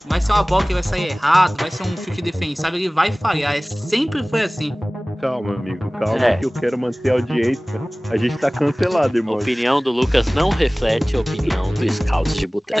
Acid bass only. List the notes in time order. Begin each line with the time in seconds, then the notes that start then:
0.11 G#2
0.23 G#2
0.35 D#3
0.60 B2
0.73 B2
0.85 G#2
0.98 G#3
1.10 G#2
1.47 G#2
1.59 B2
1.72 B2
1.84 G#2
1.97 G#3
2.09 G#2
2.22 G#2
2.34 F#2
2.58 D#3
3.08 G#2
3.21 G#2
3.33 D#3
3.46 G#2
3.70 G#2
3.82 F#3
4.07 G#2
4.20 G#2
4.32 D#3
4.57 B2
4.70 B2
4.82 G#2
4.94 G#3
5.06 G#2
5.44 G#2
5.56 B2
5.69 B2
5.81 G#2
5.94 G#3
6.06 G#2
6.18 G#2
6.30 F#2
6.55 D#3
7.05 G#2
7.18 G#2
7.29 D#3
7.42 G#2
7.67 G#2
7.79 F#3
8.04 G#2
8.17 G#2
8.29 D#3
8.53 B2
8.66 B2
8.78 G#2
8.91 G#3
9.03 G#2
9.41 G#2
10.02 G#2
10.15 G#2
10.27 F#2
10.52 D#3
11.01 G#2
11.14 G#2
11.26 D#3
11.39 G#2
11.64 G#2
11.76 F#3
12.01 G#2
12.13 G#2
12.25 D#3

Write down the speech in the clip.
Vai ser uma bola que vai sair errado, vai ser um chute defensável, ele vai falhar. É, sempre foi assim. Calma, amigo, calma É. que eu quero manter a audiência. A gente tá cancelado, A irmão. opinião do Lucas não reflete a opinião do Scouts de Boteco.